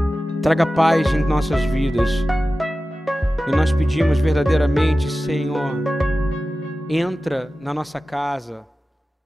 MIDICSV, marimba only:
0, 0, Header, 1, 2, 480
1, 0, Start_track
1, 0, Key_signature, 3, "minor"
1, 0, Tempo, 618557
1, 819, Time_signature, 4, 2, 24, 8
1, 6327, End_track
2, 0, Start_track
2, 0, Title_t, "Marimba"
2, 0, Program_c, 0, 12
2, 223, Note_on_c, 0, 52, 79
2, 225, Note_on_c, 0, 56, 70
2, 227, Note_on_c, 0, 61, 68
2, 228, Note_on_c, 0, 68, 85
2, 360, Note_off_c, 0, 52, 0
2, 361, Note_off_c, 0, 56, 0
2, 361, Note_off_c, 0, 61, 0
2, 362, Note_off_c, 0, 68, 0
2, 576, Note_on_c, 0, 52, 77
2, 578, Note_on_c, 0, 56, 74
2, 579, Note_on_c, 0, 61, 76
2, 580, Note_on_c, 0, 68, 86
2, 724, Note_off_c, 0, 52, 0
2, 725, Note_off_c, 0, 56, 0
2, 726, Note_off_c, 0, 61, 0
2, 726, Note_off_c, 0, 68, 0
2, 816, Note_on_c, 0, 52, 93
2, 818, Note_on_c, 0, 57, 86
2, 819, Note_on_c, 0, 61, 85
2, 821, Note_on_c, 0, 66, 106
2, 964, Note_off_c, 0, 52, 0
2, 965, Note_off_c, 0, 57, 0
2, 966, Note_off_c, 0, 61, 0
2, 967, Note_off_c, 0, 66, 0
2, 1183, Note_on_c, 0, 52, 76
2, 1185, Note_on_c, 0, 57, 74
2, 1187, Note_on_c, 0, 61, 67
2, 1188, Note_on_c, 0, 66, 84
2, 1320, Note_off_c, 0, 52, 0
2, 1321, Note_off_c, 0, 57, 0
2, 1321, Note_off_c, 0, 61, 0
2, 1322, Note_off_c, 0, 66, 0
2, 1535, Note_on_c, 0, 52, 79
2, 1537, Note_on_c, 0, 57, 74
2, 1538, Note_on_c, 0, 61, 72
2, 1540, Note_on_c, 0, 66, 89
2, 1684, Note_off_c, 0, 52, 0
2, 1685, Note_off_c, 0, 57, 0
2, 1685, Note_off_c, 0, 61, 0
2, 1686, Note_off_c, 0, 66, 0
2, 2736, Note_on_c, 0, 50, 96
2, 2738, Note_on_c, 0, 57, 85
2, 2739, Note_on_c, 0, 61, 82
2, 2741, Note_on_c, 0, 66, 100
2, 3075, Note_off_c, 0, 50, 0
2, 3075, Note_off_c, 0, 57, 0
2, 3076, Note_off_c, 0, 61, 0
2, 3077, Note_off_c, 0, 66, 0
2, 3103, Note_on_c, 0, 50, 74
2, 3105, Note_on_c, 0, 57, 73
2, 3106, Note_on_c, 0, 61, 68
2, 3108, Note_on_c, 0, 66, 86
2, 3240, Note_off_c, 0, 50, 0
2, 3240, Note_off_c, 0, 57, 0
2, 3241, Note_off_c, 0, 61, 0
2, 3242, Note_off_c, 0, 66, 0
2, 3457, Note_on_c, 0, 50, 79
2, 3459, Note_on_c, 0, 57, 74
2, 3460, Note_on_c, 0, 61, 76
2, 3462, Note_on_c, 0, 66, 91
2, 3605, Note_off_c, 0, 50, 0
2, 3606, Note_off_c, 0, 57, 0
2, 3606, Note_off_c, 0, 61, 0
2, 3607, Note_off_c, 0, 66, 0
2, 3696, Note_on_c, 0, 50, 94
2, 3697, Note_on_c, 0, 57, 83
2, 3699, Note_on_c, 0, 61, 81
2, 3700, Note_on_c, 0, 66, 98
2, 3845, Note_off_c, 0, 50, 0
2, 3845, Note_off_c, 0, 57, 0
2, 3846, Note_off_c, 0, 61, 0
2, 3846, Note_off_c, 0, 66, 0
2, 4064, Note_on_c, 0, 50, 77
2, 4065, Note_on_c, 0, 57, 72
2, 4067, Note_on_c, 0, 61, 73
2, 4068, Note_on_c, 0, 66, 82
2, 4200, Note_off_c, 0, 50, 0
2, 4201, Note_off_c, 0, 57, 0
2, 4202, Note_off_c, 0, 61, 0
2, 4202, Note_off_c, 0, 66, 0
2, 4416, Note_on_c, 0, 50, 80
2, 4417, Note_on_c, 0, 57, 73
2, 4419, Note_on_c, 0, 61, 72
2, 4421, Note_on_c, 0, 66, 88
2, 4564, Note_off_c, 0, 50, 0
2, 4565, Note_off_c, 0, 57, 0
2, 4566, Note_off_c, 0, 61, 0
2, 4567, Note_off_c, 0, 66, 0
2, 4654, Note_on_c, 0, 52, 85
2, 4657, Note_on_c, 0, 57, 75
2, 4659, Note_on_c, 0, 61, 75
2, 4662, Note_on_c, 0, 66, 97
2, 4838, Note_off_c, 0, 52, 0
2, 4839, Note_off_c, 0, 57, 0
2, 4840, Note_off_c, 0, 61, 0
2, 4842, Note_off_c, 0, 66, 0
2, 6327, End_track
0, 0, End_of_file